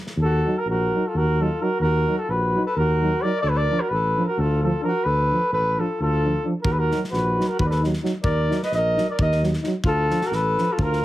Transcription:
0.07 snare soft
0.17 0.44 D#2 medium
0.22 0.60 F#4 medium
0.22 0.60 A4 loud
0.45 0.55 F#3 medium
0.45 0.54 D#4 medium
0.58 0.69 F#4 soft
0.58 0.68 A#4 medium
0.65 0.92 A#1 medium
0.70 1.09 F#4 medium
0.70 1.09 A#4 medium
0.94 1.02 F#3 medium
0.94 1.03 D#4 medium
1.08 1.18 F4 medium
1.08 1.19 A4 medium
1.14 1.51 D#2 medium
1.14 1.44 F#4 medium
1.14 1.42 A#4 medium
1.40 1.48 F#3 medium
1.40 1.48 D#4 medium
1.40 1.65 F4 medium
1.40 1.63 A4 medium
1.60 1.69 F#3 medium
1.60 1.69 D#4 medium
1.60 1.83 F#4 medium
1.60 1.80 A#4 medium
1.80 2.07 D#2 loud
1.80 2.17 F#4 medium
1.80 2.15 A#4 loud
2.07 2.17 F#3 medium
2.07 2.15 D#4 medium
2.17 2.31 A4 medium
2.22 2.32 F4 medium
2.29 2.55 A#1 medium
2.29 2.66 F#4 medium
2.29 2.65 B4 loud
2.55 2.64 F#3 medium
2.55 2.64 D#4 medium
2.66 2.76 A4 medium
2.66 2.76 B4 medium
2.76 3.13 D#2 loud
2.76 3.25 F#4 medium
2.76 3.24 A#4 loud
3.01 3.09 F#3 medium
3.01 3.10 D#4 medium
3.22 3.31 F#3 medium
3.22 3.31 D#4 medium
3.22 3.41 A#4 medium
3.22 3.41 D5 medium
3.41 3.69 D2 medium
3.41 3.52 A4 medium
3.41 3.51 D5 loud
3.49 3.64 A4 medium
3.49 3.58 B4 medium
3.57 3.82 D5 loud
3.63 3.83 A#4 loud
3.69 3.78 F3 medium
3.69 3.78 D4 medium
3.80 3.94 F#4 medium
3.80 3.91 A#4 medium
3.89 4.17 A1 medium
3.89 4.28 A4 medium
3.89 4.25 B4 loud
4.17 4.26 F3 medium
4.17 4.25 D4 medium
4.26 4.44 F#4 medium
4.26 4.40 A#4 medium
4.38 4.74 D2 loud
4.38 4.62 A4 medium
4.42 4.64 F4 medium
4.62 4.72 F3 medium
4.62 4.70 D4 medium
4.62 4.82 A4 medium
4.67 4.84 F4 medium
4.81 4.92 F3 medium
4.81 4.90 D4 medium
4.81 5.05 A#4 medium
4.87 5.08 F#4 medium
5.04 5.31 D2 loud
5.04 5.52 A4 medium
5.04 5.51 B4 loud
5.29 5.40 F3 medium
5.29 5.38 D4 medium
5.52 5.78 A1 medium
5.52 5.83 A4 medium
5.52 5.81 B4 loud
5.78 5.86 F3 medium
5.78 5.87 D4 medium
5.78 6.00 F4 medium
5.78 6.00 A4 medium
6.00 6.36 D2 medium
6.00 6.46 F4 medium
6.00 6.47 A4 loud
6.24 6.33 F3 medium
6.24 6.32 D4 medium
6.43 6.53 F3 medium
6.43 6.52 D4 medium
6.62 6.91 D#2 medium
6.62 6.74 F#4 medium
6.62 6.73 A#4 loud
6.62 kick medium
6.72 6.80 A4 medium
6.72 6.80 B4 medium
6.78 7.00 F#4 medium
6.78 7.00 A#4 loud
6.90 7.02 F#3 medium
6.90 6.99 D#4 medium
6.90 snare soft
7.04 snare soft
7.11 7.38 A#1 medium
7.11 7.50 F#4 medium
7.11 7.49 B4 medium
7.11 snare soft
7.37 7.48 F#3 medium
7.37 7.46 D#4 medium
7.37 snare soft
7.47 7.59 F#4 medium
7.47 7.58 A#4 medium
7.59 7.95 D#2 loud
7.59 7.67 F#4 medium
7.59 7.68 B4 medium
7.59 kick medium
7.66 7.72 A#4 medium
7.66 7.82 B4 medium
7.66 7.70 D5 medium
7.70 7.83 A4 medium
7.70 snare soft
7.82 7.93 F#3 medium
7.82 7.91 D#4 medium
7.82 snare soft
7.93 snare soft
8.01 8.12 F#3 medium
8.01 8.10 D#4 medium
8.05 snare soft
8.24 8.50 D#2 medium
8.24 8.58 A#4 medium
8.24 8.58 D5 loud
8.24 kick medium
8.49 8.59 F#3 medium
8.49 8.58 D#4 medium
8.49 snare soft
8.63 8.72 B4 medium
8.63 8.72 D#5 medium
8.63 snare soft
8.72 8.98 A#1 medium
8.72 9.07 D#5 loud
8.72 snare soft
8.77 9.09 A#4 medium
8.95 9.06 F#3 medium
8.95 9.04 D#4 medium
8.95 snare soft
9.10 9.19 A#4 medium
9.10 9.19 D5 medium
9.19 9.56 D#2 loud
9.19 9.42 A#4 medium
9.19 9.42 D#5 loud
9.19 kick loud
9.32 snare soft
9.42 9.51 F#3 medium
9.42 9.51 D#4 medium
9.42 snare soft
9.53 snare soft
9.62 9.71 D#4 medium
9.62 snare soft
9.66 9.74 F#3 medium
9.84 10.10 D2 loud
9.84 10.24 F4 loud
9.84 kick medium
9.88 10.28 A4 loud
10.10 10.19 F3 medium
10.10 10.19 D4 medium
10.10 snare soft
10.21 10.35 F#4 medium
10.21 snare soft
10.26 10.36 A#4 medium
10.31 10.57 A1 medium
10.31 10.74 A4 loud
10.31 10.74 B4 loud
10.31 snare soft
10.57 10.67 F3 medium
10.57 10.65 D4 medium
10.57 snare soft
10.72 10.82 F4 medium
10.72 10.84 A4 medium
10.78 11.04 D2 loud
10.78 kick medium
10.82 11.04 F4 loud
10.82 11.04 A#4 loud
10.93 snare soft
11.01 11.04 D4 medium

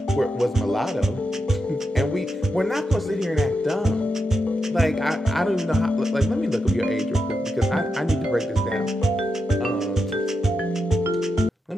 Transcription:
0.00 0.24 D5 medium
0.08 0.40 G4 medium
0.08 0.55 G5 medium
0.08 shekere medium
0.24 0.71 F5 soft
0.40 shekere soft
0.54 0.86 C4 medium
0.54 shekere medium
0.69 1.17 D5 medium
0.87 shekere medium
1.01 1.33 G3 medium
1.01 shekere medium
1.18 1.63 A4 medium
1.33 shekere medium
1.48 1.80 B4 medium
1.48 shekere medium
1.64 2.12 A4 medium
1.81 shekere medium
1.96 2.27 D4 medium
1.96 2.43 D5 medium
1.96 shekere medium
2.11 2.59 C5 soft
2.28 shekere soft
2.42 2.74 G3 medium
2.42 2.90 B4 medium
2.42 shekere medium
2.58 3.06 A4 medium
2.75 shekere medium
2.90 3.21 F3 medium
2.90 shekere medium
3.06 3.51 G4 medium
3.22 shekere medium
3.37 3.68 A4 medium
3.37 shekere medium
3.52 4.00 G4 medium
3.69 shekere medium
3.84 4.16 A3 medium
3.84 4.32 E5 medium
3.84 shekere medium
4.01 4.48 D5 medium
4.15 shekere medium
4.31 4.63 A3 medium
4.31 4.79 C5 medium
4.31 shekere medium
4.47 4.94 B4 medium
4.63 shekere medium
4.78 5.10 C4 medium
4.78 shekere medium
4.94 5.39 D5 medium
5.11 shekere medium
5.25 5.57 E5 medium
5.25 shekere medium
5.40 5.87 D5 medium
5.58 shekere medium
5.72 6.04 A3 medium
5.72 6.20 E5 medium
5.72 shekere medium
5.88 6.36 D5 medium
6.05 shekere soft
6.20 6.51 A3 medium
6.20 6.67 C5 medium
6.20 shekere medium
6.35 6.83 B4 medium
6.52 shekere medium
6.67 6.98 C4 medium
6.67 shekere medium
6.83 7.14 C4 medium
6.83 7.29 D5 medium
6.99 shekere medium
7.15 7.46 E5 medium
7.15 7.62 B5 medium
7.15 shekere medium
7.30 7.60 C5 medium
7.30 7.78 D5 medium
7.46 shekere medium
7.62 7.93 G4 medium
7.62 8.09 C5 medium
7.62 8.09 G5 medium
7.62 shekere medium
7.77 8.09 G4 medium
7.77 8.25 F5 medium
7.94 shekere soft
8.09 8.40 C4 medium
8.09 8.56 E5 medium
8.09 shekere medium
8.24 8.72 C5 medium
8.24 8.72 D5 medium
8.40 shekere medium
8.56 8.87 G3 medium
8.56 8.87 B5 medium
8.56 shekere medium
8.71 9.03 G3 medium
8.71 9.17 A4 medium
8.87 shekere medium
9.02 9.34 B4 medium
9.02 9.50 F5 medium
9.02 shekere medium
9.18 9.49 G4 medium
9.18 9.65 A4 medium
9.35 shekere medium
9.49 9.81 D4 medium
9.49 9.97 G4 medium
9.49 9.97 D5 medium
9.49 shekere medium
9.64 9.97 D4 medium
9.64 10.12 C5 medium
9.81 shekere medium
9.96 10.28 G3 medium
9.96 10.44 B4 soft
9.96 shekere medium
10.12 10.60 G4 medium
10.12 10.60 A4 medium
10.28 shekere medium
10.43 10.75 F3 medium
10.43 10.76 F5 medium
10.43 shekere medium
10.59 10.91 F3 medium
10.59 11.05 G4 medium
10.75 shekere medium
10.90 11.22 A4 medium
10.90 shekere medium
11.06 11.36 F4 medium
11.06 11.49 G4 medium
11.22 shekere medium
11.37 11.49 A3 medium
11.37 11.49 F4 medium
11.37 11.49 E5 medium
11.37 shekere medium

